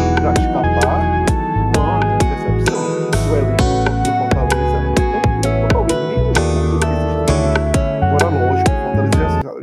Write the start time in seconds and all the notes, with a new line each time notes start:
Already playing: E1 D#3 E3 F#3 G#3 B3 D#4 F#4 G#4 B4 F#5
0.17 cross-stick
0.36 D#4, kick, closed hi-hat
0.63 E1 G#5
0.81 F#4, cross-stick, closed hi-hat
1.28 A5, muted fingered electric bass stroke, kick, closed hi-hat
1.55 G#1
1.74 G#3 G#5, kick, closed hi-hat
2.02 cross-stick
2.20 F#4, muted fingered electric bass stroke, kick, closed hi-hat
2.47 A1
2.66 D#3 E3 G#3 B3 F#4 A4, cross-stick, closed hi-hat
2.75 B4
3.12 G#1 F#4 E5, cross-stick, open hi-hat
3.58 A1 A2 E3 A3 C#4 F#4 A4 B4 F#5, kick, closed hi-hat
3.86 cross-stick
4.05 F#4, closed hi-hat
4.31 C#2 G#5, kick
4.50 B4, cross-stick, closed hi-hat
4.97 F#4 G#5, kick, closed hi-hat
5.24 A1, kick
5.43 C#4 E5, closed hi-hat
5.70 kick, cross-stick
5.89 B4, muted fingered electric bass stroke, closed hi-hat
6.17 B1
6.35 D#2 D#3 A#3 F4 G4 A4 D5, cross-stick, closed hi-hat
6.82 A4 E5, cross-stick, closed hi-hat
7.27 D2 D3 F#3 A3 C#4 E4 F#4 G#4 C#5, closed hi-hat
7.55 cross-stick
7.74 C#4, kick, closed hi-hat
8.01 F#2 F#5
8.20 F#4, cross-stick, closed hi-hat
8.66 C#4 G#5, muted fingered electric bass stroke, kick, closed hi-hat
8.93 G#2
9.12 E2 G#3 F#4 A5, kick, closed hi-hat